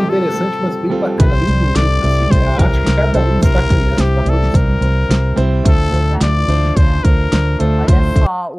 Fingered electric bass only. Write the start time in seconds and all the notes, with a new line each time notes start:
1.20 C2
1.48 C2
1.76 C2
2.04 C2
2.32 C2
2.59 C2
2.87 C2
3.15 C2
3.43 C2
3.70 C2
3.98 C2
4.25 C2
4.54 C2
4.81 C2
5.09 C2
5.37 C2
5.65 D2
5.93 D2
6.21 D2
6.48 D2
6.76 D2
7.05 D2
7.33 D2
7.61 D2
7.88 D2
8.16 D2